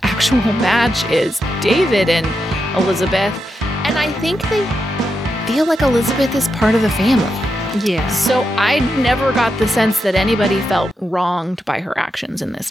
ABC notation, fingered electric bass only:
X:1
M:4/4
L:1/8
Q:1/4=110
K:Am
V:1 name="Fingered electric bass" clef=bass
A,,, G,,,2 A,,, z G,,, C,, A,,, | A,,, G,,,2 A,,, z G,,, C,, A,,, | A,,, G,,,2 A,,, z G,,, C,, A,,, | A,,, G,,,2 A,,, z G,,, G,,2 |
A,,, G,,,2 A,,, z G,,, C,, A,,, |]